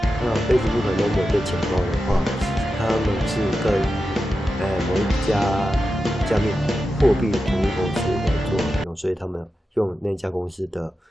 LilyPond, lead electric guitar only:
\new Staff \with { instrumentName = "Lead electric guitar" } { \time 4/4 \key d \minor \tempo 4 = 189 <f' f''>8 <d' d''>4 <c' c''>8 <d' d''>4. <e' e''>8 | <d' d''>4 r2 r8 <f' f''>8~ | <f' f''>8 <d' d''>4 <c' c''>8 <d' d''>4. <f' f''>8 | <g' g''>4 r2. |
<c' c''>8 <d' d''>4 <f' f''>2 <e' e''>8 | <d' d''>4. r2 <e' e''>8 | <g' g''>4 <f' f''>4 <d' d''>4 <d' d''>4 | }